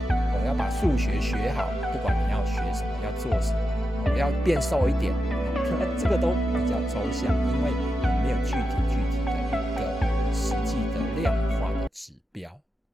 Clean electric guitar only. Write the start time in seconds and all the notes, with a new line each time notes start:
4.07 D4
4.32 A4
4.56 B4
4.81 C#4
5.31 B4
5.56 D4
5.81 A4
6.05 B4
6.30 B3
6.54 A4
7.04 C#4
7.29 A4
7.54 B4
7.78 C#4
8.03 C#4
8.28 B4
8.52 C#5
8.78 C#4
9.27 C#5
9.52 C#4
9.77 B4
10.01 C#5
10.27 C#4
10.52 B4
11.00 C#4
11.25 B4
11.51 C#5
11.75 C#4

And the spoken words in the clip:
我要把数学学好。不管你要学什么，要做什么，哦，我要变瘦一点，好，这个都比较抽象，因为我们没有具体具体的一个。实际的量化的指标